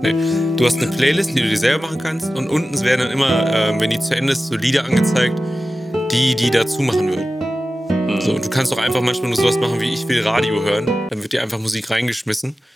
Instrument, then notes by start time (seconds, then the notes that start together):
nylon-string guitar
0.04 E3 E4
0.31 G3
0.58 B3
0.87 G3
1.13 B3
1.40 G3
1.95 B3
2.22 G3
2.50 B3
2.76 G3
3.03 B3
3.29 E3 G3 B3 E4
4.91 E3 F#3 A3 B4
5.94 A4
6.43 D#3 G4
6.92 F#4
7.17 D#4
7.41 E4
7.89 F#3 B3 D#4
8.88 F#4
9.38 E3 G4
10.37 A4
10.87 G3 B3 B4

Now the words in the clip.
Nee. Du hast eine Playlist, die du dir selber machen kannst und unten werden dann immer, äh, wenn die zu Ende ist, so Lieder angezeigt, die die dazu machen würden. Mhm. So, und du kannst auch einfach manchmal nur sowas machen wie ich will Radio hören, dann wird dir einfach Musik reingeschmissen,